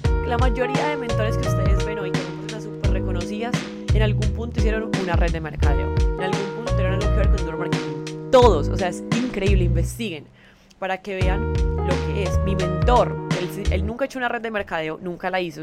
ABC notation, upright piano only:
X:1
M:4/4
L:1/16
Q:"Swing 16ths" 1/4=86
K:Ebm
V:1 name="Upright piano"
B3 A B2 d2 e2 B3 z3 | z16 | B3 A B2 d2 e2 B3 z3 | z16 |
B3 A B2 d2 e2 B3 z3 |]